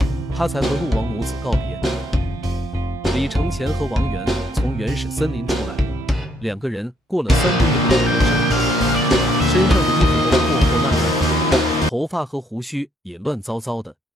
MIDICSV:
0, 0, Header, 1, 7, 480
1, 0, Start_track
1, 0, Tempo, 604839
1, 11, Time_signature, 4, 2, 24, 8
1, 9437, End_track
2, 0, Start_track
2, 0, Title_t, "Lead electric guitar"
2, 0, Program_c, 0, 29
2, 6267, Note_on_c, 0, 82, 100
2, 6399, Note_off_c, 0, 82, 0
2, 6399, Note_on_c, 0, 79, 89
2, 6760, Note_on_c, 0, 77, 90
2, 6764, Note_off_c, 0, 79, 0
2, 7105, Note_off_c, 0, 77, 0
2, 7108, Note_on_c, 0, 74, 89
2, 7441, Note_off_c, 0, 74, 0
2, 7463, Note_on_c, 0, 76, 86
2, 7699, Note_off_c, 0, 76, 0
2, 7702, Note_on_c, 0, 75, 86
2, 8626, Note_off_c, 0, 75, 0
2, 9437, End_track
3, 0, Start_track
3, 0, Title_t, "Tonewheel organ"
3, 0, Program_c, 1, 16
3, 5777, Note_on_c, 1, 72, 67
3, 5777, Note_on_c, 1, 82, 79
3, 5779, Note_on_c, 1, 62, 71
3, 7678, Note_off_c, 1, 72, 0
3, 7678, Note_off_c, 1, 82, 0
3, 7679, Note_off_c, 1, 62, 0
3, 7688, Note_on_c, 1, 82, 82
3, 7691, Note_on_c, 1, 65, 76
3, 7695, Note_on_c, 1, 75, 69
3, 9437, Note_off_c, 1, 65, 0
3, 9437, Note_off_c, 1, 75, 0
3, 9437, Note_off_c, 1, 82, 0
3, 9437, End_track
4, 0, Start_track
4, 0, Title_t, "Clean electric guitar"
4, 0, Program_c, 2, 27
4, 0, Note_on_c, 2, 52, 53
4, 0, Note_on_c, 2, 60, 57
4, 0, Note_on_c, 2, 64, 59
4, 3, Note_on_c, 2, 48, 61
4, 244, Note_off_c, 2, 52, 0
4, 253, Note_on_c, 2, 52, 57
4, 489, Note_off_c, 2, 64, 0
4, 495, Note_on_c, 2, 55, 57
4, 731, Note_on_c, 2, 64, 59
4, 966, Note_off_c, 2, 60, 0
4, 969, Note_on_c, 2, 60, 59
4, 1208, Note_off_c, 2, 64, 0
4, 1212, Note_off_c, 2, 48, 0
4, 1217, Note_on_c, 2, 64, 59
4, 1455, Note_off_c, 2, 60, 0
4, 1458, Note_off_c, 2, 52, 0
4, 1458, Note_on_c, 2, 60, 55
4, 1694, Note_on_c, 2, 53, 58
4, 1699, Note_off_c, 2, 55, 0
4, 1699, Note_off_c, 2, 64, 0
4, 1921, Note_off_c, 2, 53, 0
4, 1930, Note_on_c, 2, 53, 61
4, 2170, Note_off_c, 2, 53, 0
4, 2180, Note_on_c, 2, 53, 59
4, 2423, Note_on_c, 2, 57, 55
4, 2666, Note_on_c, 2, 65, 63
4, 2904, Note_off_c, 2, 60, 0
4, 2907, Note_on_c, 2, 60, 58
4, 3134, Note_off_c, 2, 65, 0
4, 3144, Note_on_c, 2, 65, 58
4, 3372, Note_off_c, 2, 60, 0
4, 3382, Note_on_c, 2, 60, 58
4, 3385, Note_off_c, 2, 53, 0
4, 3625, Note_off_c, 2, 60, 0
4, 3626, Note_off_c, 2, 65, 0
4, 3627, Note_on_c, 2, 48, 54
4, 3628, Note_off_c, 2, 57, 0
4, 3861, Note_off_c, 2, 48, 0
4, 3870, Note_on_c, 2, 48, 61
4, 4110, Note_on_c, 2, 52, 54
4, 4352, Note_on_c, 2, 55, 56
4, 4590, Note_on_c, 2, 64, 59
4, 4830, Note_off_c, 2, 64, 0
4, 4831, Note_off_c, 2, 52, 0
4, 4832, Note_off_c, 2, 48, 0
4, 4832, Note_off_c, 2, 55, 0
4, 9437, End_track
5, 0, Start_track
5, 0, Title_t, "Distorted electric guitar"
5, 0, Program_c, 3, 30
5, 5790, Note_on_c, 3, 46, 86
5, 5796, Note_on_c, 3, 50, 99
5, 5798, Note_on_c, 3, 53, 99
5, 5806, Note_on_c, 3, 58, 104
5, 5808, Note_on_c, 3, 62, 100
5, 6013, Note_off_c, 3, 46, 0
5, 6017, Note_off_c, 3, 50, 0
5, 6022, Note_on_c, 3, 46, 82
5, 6024, Note_off_c, 3, 53, 0
5, 6026, Note_on_c, 3, 50, 91
5, 6027, Note_on_c, 3, 53, 90
5, 6030, Note_off_c, 3, 58, 0
5, 6032, Note_off_c, 3, 62, 0
5, 6034, Note_on_c, 3, 58, 94
5, 6042, Note_on_c, 3, 62, 94
5, 6251, Note_off_c, 3, 46, 0
5, 6258, Note_off_c, 3, 50, 0
5, 6261, Note_on_c, 3, 46, 94
5, 6266, Note_off_c, 3, 53, 0
5, 6268, Note_on_c, 3, 50, 87
5, 6270, Note_on_c, 3, 53, 101
5, 6272, Note_off_c, 3, 62, 0
5, 6273, Note_off_c, 3, 58, 0
5, 6276, Note_on_c, 3, 58, 89
5, 6281, Note_on_c, 3, 62, 97
5, 6488, Note_off_c, 3, 46, 0
5, 6491, Note_off_c, 3, 50, 0
5, 6498, Note_on_c, 3, 46, 81
5, 6500, Note_on_c, 3, 50, 79
5, 6503, Note_off_c, 3, 53, 0
5, 6503, Note_off_c, 3, 58, 0
5, 6503, Note_off_c, 3, 62, 0
5, 6506, Note_on_c, 3, 53, 85
5, 6506, Note_on_c, 3, 58, 86
5, 6512, Note_on_c, 3, 62, 90
5, 6728, Note_off_c, 3, 46, 0
5, 6732, Note_off_c, 3, 50, 0
5, 6735, Note_off_c, 3, 53, 0
5, 6738, Note_on_c, 3, 46, 96
5, 6740, Note_off_c, 3, 58, 0
5, 6741, Note_on_c, 3, 50, 103
5, 6744, Note_off_c, 3, 62, 0
5, 6745, Note_on_c, 3, 53, 92
5, 6750, Note_on_c, 3, 58, 112
5, 6754, Note_on_c, 3, 62, 109
5, 6970, Note_off_c, 3, 46, 0
5, 6970, Note_off_c, 3, 50, 0
5, 6975, Note_off_c, 3, 53, 0
5, 6978, Note_off_c, 3, 58, 0
5, 6979, Note_on_c, 3, 46, 84
5, 6980, Note_on_c, 3, 50, 82
5, 6982, Note_off_c, 3, 62, 0
5, 6985, Note_on_c, 3, 53, 85
5, 6987, Note_on_c, 3, 58, 92
5, 6992, Note_on_c, 3, 62, 101
5, 7202, Note_off_c, 3, 46, 0
5, 7210, Note_off_c, 3, 50, 0
5, 7212, Note_on_c, 3, 46, 77
5, 7216, Note_off_c, 3, 53, 0
5, 7219, Note_off_c, 3, 62, 0
5, 7220, Note_on_c, 3, 50, 84
5, 7221, Note_off_c, 3, 58, 0
5, 7225, Note_on_c, 3, 53, 94
5, 7228, Note_on_c, 3, 62, 90
5, 7231, Note_on_c, 3, 58, 96
5, 7448, Note_off_c, 3, 46, 0
5, 7451, Note_off_c, 3, 50, 0
5, 7455, Note_off_c, 3, 53, 0
5, 7456, Note_off_c, 3, 58, 0
5, 7458, Note_on_c, 3, 46, 88
5, 7460, Note_on_c, 3, 50, 84
5, 7462, Note_off_c, 3, 62, 0
5, 7464, Note_on_c, 3, 53, 92
5, 7465, Note_on_c, 3, 58, 91
5, 7471, Note_on_c, 3, 62, 99
5, 7686, Note_off_c, 3, 46, 0
5, 7687, Note_off_c, 3, 50, 0
5, 7689, Note_off_c, 3, 53, 0
5, 7690, Note_off_c, 3, 58, 0
5, 7693, Note_off_c, 3, 62, 0
5, 7696, Note_on_c, 3, 51, 93
5, 7698, Note_on_c, 3, 53, 96
5, 7706, Note_on_c, 3, 63, 105
5, 7707, Note_on_c, 3, 58, 98
5, 7930, Note_off_c, 3, 51, 0
5, 7935, Note_off_c, 3, 53, 0
5, 7936, Note_off_c, 3, 58, 0
5, 7940, Note_on_c, 3, 51, 94
5, 7945, Note_on_c, 3, 53, 93
5, 7946, Note_on_c, 3, 58, 100
5, 7948, Note_off_c, 3, 63, 0
5, 7951, Note_on_c, 3, 63, 100
5, 8166, Note_off_c, 3, 51, 0
5, 8173, Note_off_c, 3, 53, 0
5, 8175, Note_off_c, 3, 58, 0
5, 8175, Note_on_c, 3, 51, 98
5, 8183, Note_on_c, 3, 53, 91
5, 8184, Note_on_c, 3, 58, 91
5, 8185, Note_off_c, 3, 63, 0
5, 8188, Note_on_c, 3, 63, 110
5, 8412, Note_off_c, 3, 51, 0
5, 8421, Note_off_c, 3, 53, 0
5, 8422, Note_off_c, 3, 58, 0
5, 8422, Note_on_c, 3, 51, 89
5, 8430, Note_off_c, 3, 63, 0
5, 8430, Note_on_c, 3, 53, 84
5, 8432, Note_on_c, 3, 58, 94
5, 8440, Note_on_c, 3, 63, 93
5, 8652, Note_off_c, 3, 51, 0
5, 8655, Note_off_c, 3, 53, 0
5, 8662, Note_off_c, 3, 58, 0
5, 8662, Note_on_c, 3, 51, 94
5, 8665, Note_on_c, 3, 53, 107
5, 8667, Note_off_c, 3, 63, 0
5, 8672, Note_on_c, 3, 58, 94
5, 8677, Note_on_c, 3, 63, 102
5, 8894, Note_off_c, 3, 51, 0
5, 8895, Note_off_c, 3, 53, 0
5, 8899, Note_off_c, 3, 58, 0
5, 8900, Note_off_c, 3, 63, 0
5, 8904, Note_on_c, 3, 51, 92
5, 8905, Note_on_c, 3, 53, 88
5, 8908, Note_on_c, 3, 58, 91
5, 8910, Note_on_c, 3, 63, 93
5, 9127, Note_off_c, 3, 51, 0
5, 9134, Note_off_c, 3, 53, 0
5, 9137, Note_on_c, 3, 51, 85
5, 9140, Note_off_c, 3, 58, 0
5, 9143, Note_off_c, 3, 63, 0
5, 9144, Note_on_c, 3, 53, 93
5, 9149, Note_on_c, 3, 58, 87
5, 9152, Note_on_c, 3, 63, 92
5, 9367, Note_off_c, 3, 51, 0
5, 9371, Note_off_c, 3, 53, 0
5, 9376, Note_on_c, 3, 51, 82
5, 9378, Note_off_c, 3, 58, 0
5, 9378, Note_off_c, 3, 63, 0
5, 9380, Note_on_c, 3, 53, 89
5, 9387, Note_on_c, 3, 58, 87
5, 9388, Note_on_c, 3, 63, 97
5, 9437, Note_off_c, 3, 51, 0
5, 9437, Note_off_c, 3, 53, 0
5, 9437, Note_off_c, 3, 58, 0
5, 9437, Note_off_c, 3, 63, 0
5, 9437, End_track
6, 0, Start_track
6, 0, Title_t, "Picked electric bass"
6, 0, Program_c, 4, 34
6, 1, Note_on_c, 4, 36, 72
6, 160, Note_off_c, 4, 36, 0
6, 235, Note_on_c, 4, 36, 66
6, 396, Note_off_c, 4, 36, 0
6, 479, Note_on_c, 4, 36, 73
6, 639, Note_off_c, 4, 36, 0
6, 725, Note_on_c, 4, 36, 74
6, 883, Note_off_c, 4, 36, 0
6, 962, Note_on_c, 4, 36, 79
6, 1121, Note_off_c, 4, 36, 0
6, 1208, Note_on_c, 4, 36, 70
6, 1366, Note_off_c, 4, 36, 0
6, 1443, Note_on_c, 4, 36, 72
6, 1603, Note_off_c, 4, 36, 0
6, 1685, Note_on_c, 4, 29, 66
6, 1845, Note_off_c, 4, 29, 0
6, 1932, Note_on_c, 4, 29, 77
6, 2090, Note_off_c, 4, 29, 0
6, 2167, Note_on_c, 4, 29, 73
6, 2327, Note_off_c, 4, 29, 0
6, 2413, Note_on_c, 4, 29, 72
6, 2571, Note_off_c, 4, 29, 0
6, 2658, Note_on_c, 4, 29, 76
6, 2815, Note_off_c, 4, 29, 0
6, 2901, Note_on_c, 4, 29, 73
6, 3058, Note_off_c, 4, 29, 0
6, 3140, Note_on_c, 4, 29, 72
6, 3297, Note_off_c, 4, 29, 0
6, 3377, Note_on_c, 4, 29, 73
6, 3535, Note_off_c, 4, 29, 0
6, 3622, Note_on_c, 4, 36, 68
6, 3779, Note_off_c, 4, 36, 0
6, 3867, Note_on_c, 4, 36, 75
6, 4023, Note_off_c, 4, 36, 0
6, 4103, Note_on_c, 4, 36, 67
6, 4260, Note_off_c, 4, 36, 0
6, 4348, Note_on_c, 4, 36, 70
6, 4503, Note_off_c, 4, 36, 0
6, 4590, Note_on_c, 4, 36, 74
6, 4745, Note_off_c, 4, 36, 0
6, 5790, Note_on_c, 4, 34, 95
6, 5936, Note_off_c, 4, 34, 0
6, 6032, Note_on_c, 4, 34, 88
6, 6177, Note_off_c, 4, 34, 0
6, 6262, Note_on_c, 4, 34, 92
6, 6411, Note_off_c, 4, 34, 0
6, 6512, Note_on_c, 4, 34, 86
6, 6657, Note_off_c, 4, 34, 0
6, 6746, Note_on_c, 4, 34, 97
6, 6893, Note_off_c, 4, 34, 0
6, 6989, Note_on_c, 4, 34, 91
6, 7135, Note_off_c, 4, 34, 0
6, 7235, Note_on_c, 4, 34, 91
6, 7378, Note_off_c, 4, 34, 0
6, 7465, Note_on_c, 4, 38, 84
6, 7702, Note_off_c, 4, 38, 0
6, 7702, Note_on_c, 4, 39, 96
6, 7848, Note_off_c, 4, 39, 0
6, 7939, Note_on_c, 4, 39, 85
6, 8086, Note_off_c, 4, 39, 0
6, 8186, Note_on_c, 4, 39, 92
6, 8330, Note_off_c, 4, 39, 0
6, 8423, Note_on_c, 4, 39, 91
6, 8568, Note_off_c, 4, 39, 0
6, 8660, Note_on_c, 4, 39, 101
6, 8805, Note_off_c, 4, 39, 0
6, 8897, Note_on_c, 4, 39, 88
6, 9043, Note_off_c, 4, 39, 0
6, 9137, Note_on_c, 4, 39, 98
6, 9282, Note_off_c, 4, 39, 0
6, 9379, Note_on_c, 4, 39, 83
6, 9437, Note_off_c, 4, 39, 0
6, 9437, End_track
7, 0, Start_track
7, 0, Title_t, "Drums"
7, 1, Note_on_c, 9, 46, 43
7, 6, Note_on_c, 9, 36, 90
7, 81, Note_off_c, 9, 46, 0
7, 85, Note_off_c, 9, 36, 0
7, 488, Note_on_c, 9, 46, 42
7, 494, Note_on_c, 9, 38, 87
7, 567, Note_off_c, 9, 46, 0
7, 574, Note_off_c, 9, 38, 0
7, 729, Note_on_c, 9, 36, 65
7, 809, Note_off_c, 9, 36, 0
7, 969, Note_on_c, 9, 46, 42
7, 1048, Note_off_c, 9, 46, 0
7, 1211, Note_on_c, 9, 36, 72
7, 1290, Note_off_c, 9, 36, 0
7, 1452, Note_on_c, 9, 46, 41
7, 1458, Note_on_c, 9, 38, 86
7, 1531, Note_off_c, 9, 46, 0
7, 1537, Note_off_c, 9, 38, 0
7, 1692, Note_on_c, 9, 36, 87
7, 1772, Note_off_c, 9, 36, 0
7, 1931, Note_on_c, 9, 46, 41
7, 2011, Note_off_c, 9, 46, 0
7, 2415, Note_on_c, 9, 46, 38
7, 2421, Note_on_c, 9, 38, 92
7, 2494, Note_off_c, 9, 46, 0
7, 2500, Note_off_c, 9, 38, 0
7, 2661, Note_on_c, 9, 36, 66
7, 2740, Note_off_c, 9, 36, 0
7, 2908, Note_on_c, 9, 46, 44
7, 2987, Note_off_c, 9, 46, 0
7, 3144, Note_on_c, 9, 36, 73
7, 3223, Note_off_c, 9, 36, 0
7, 3386, Note_on_c, 9, 46, 43
7, 3392, Note_on_c, 9, 38, 90
7, 3465, Note_off_c, 9, 46, 0
7, 3472, Note_off_c, 9, 38, 0
7, 3629, Note_on_c, 9, 36, 86
7, 3708, Note_off_c, 9, 36, 0
7, 3867, Note_on_c, 9, 46, 43
7, 3947, Note_off_c, 9, 46, 0
7, 4352, Note_on_c, 9, 46, 42
7, 4359, Note_on_c, 9, 38, 88
7, 4432, Note_off_c, 9, 46, 0
7, 4438, Note_off_c, 9, 38, 0
7, 4593, Note_on_c, 9, 36, 67
7, 4672, Note_off_c, 9, 36, 0
7, 4828, Note_on_c, 9, 49, 72
7, 4832, Note_on_c, 9, 36, 87
7, 4908, Note_off_c, 9, 49, 0
7, 4911, Note_off_c, 9, 36, 0
7, 5790, Note_on_c, 9, 49, 124
7, 5793, Note_on_c, 9, 36, 108
7, 5870, Note_off_c, 9, 49, 0
7, 5872, Note_off_c, 9, 36, 0
7, 5921, Note_on_c, 9, 38, 33
7, 6000, Note_off_c, 9, 38, 0
7, 6028, Note_on_c, 9, 46, 64
7, 6031, Note_on_c, 9, 36, 88
7, 6107, Note_off_c, 9, 46, 0
7, 6111, Note_off_c, 9, 36, 0
7, 6270, Note_on_c, 9, 46, 79
7, 6276, Note_on_c, 9, 38, 117
7, 6349, Note_off_c, 9, 46, 0
7, 6356, Note_off_c, 9, 38, 0
7, 6512, Note_on_c, 9, 36, 83
7, 6513, Note_on_c, 9, 46, 57
7, 6591, Note_off_c, 9, 36, 0
7, 6592, Note_off_c, 9, 46, 0
7, 6748, Note_on_c, 9, 46, 86
7, 6827, Note_off_c, 9, 46, 0
7, 6989, Note_on_c, 9, 46, 68
7, 7068, Note_off_c, 9, 46, 0
7, 7223, Note_on_c, 9, 46, 91
7, 7230, Note_on_c, 9, 38, 112
7, 7303, Note_off_c, 9, 46, 0
7, 7309, Note_off_c, 9, 38, 0
7, 7471, Note_on_c, 9, 46, 68
7, 7551, Note_off_c, 9, 46, 0
7, 7594, Note_on_c, 9, 38, 34
7, 7674, Note_off_c, 9, 38, 0
7, 7703, Note_on_c, 9, 46, 89
7, 7705, Note_on_c, 9, 36, 116
7, 7783, Note_off_c, 9, 46, 0
7, 7784, Note_off_c, 9, 36, 0
7, 7946, Note_on_c, 9, 36, 89
7, 7946, Note_on_c, 9, 46, 71
7, 8025, Note_off_c, 9, 36, 0
7, 8026, Note_off_c, 9, 46, 0
7, 8187, Note_on_c, 9, 46, 82
7, 8194, Note_on_c, 9, 38, 116
7, 8267, Note_off_c, 9, 46, 0
7, 8273, Note_off_c, 9, 38, 0
7, 8422, Note_on_c, 9, 46, 63
7, 8425, Note_on_c, 9, 36, 81
7, 8501, Note_off_c, 9, 46, 0
7, 8504, Note_off_c, 9, 36, 0
7, 8668, Note_on_c, 9, 46, 91
7, 8747, Note_off_c, 9, 46, 0
7, 8906, Note_on_c, 9, 46, 66
7, 8985, Note_off_c, 9, 46, 0
7, 9138, Note_on_c, 9, 46, 89
7, 9144, Note_on_c, 9, 38, 118
7, 9217, Note_off_c, 9, 46, 0
7, 9224, Note_off_c, 9, 38, 0
7, 9375, Note_on_c, 9, 46, 62
7, 9437, Note_off_c, 9, 46, 0
7, 9437, End_track
0, 0, End_of_file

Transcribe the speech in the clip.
他才和陆王母子告别。李承前和王源从原始森林出来，两个人过了三个月的野外生活，身上的衣服都破破烂烂的，头发和胡须也乱糟糟的，